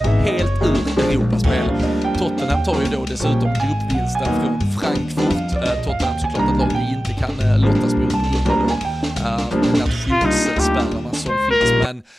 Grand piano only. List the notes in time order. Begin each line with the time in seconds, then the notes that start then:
0.04 E3 G#3 B3 D#4 E5
0.28 D#5
0.43 C#5
0.61 E3 G#3 A#3 D#4
0.97 F3 G#3 C4 D4
1.45 E3 F#3 A3 C#4
1.67 F3 G3 A#3 D4 F5
1.83 D#5
2.04 G5
2.39 F5
2.54 G5
2.72 F3 G3 A#3 C#4
3.20 F3 G3 A#3 C#4
3.24 G5
3.45 F5
3.60 G#5
3.94 F#5
4.15 G#5
4.25 F#3 A#3 B3 D#4
4.82 F3 G3 B3 D4
5.17 F3 G3 B3 D4
5.35 F5
5.56 D5
5.70 D#5
5.90 F5
6.03 G5
6.24 G#5
6.35 D#3 G3 A#3 D4
6.39 A#5
6.61 G#5
6.75 G5
7.62 F3 G3 A#3 D4
8.14 A5
8.45 F3 G3 A#3 D4
8.49 A#5
8.70 G#5
8.84 G5
9.51 F3 G3 A#3 D4
10.21 G3 A#3 D4 D#4 F4
10.55 G3 A#3 D4 D#4 F4
11.60 G3 A#3 C#4 D#4 F4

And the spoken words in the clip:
helt ur Europaspel. Tottenham tar ju då dessutom gruppvinsten från Frankfurt. Tottenham såklart ett lag vi inte kan lottas mot på grund av då nation nationsspärrarna som finns. Men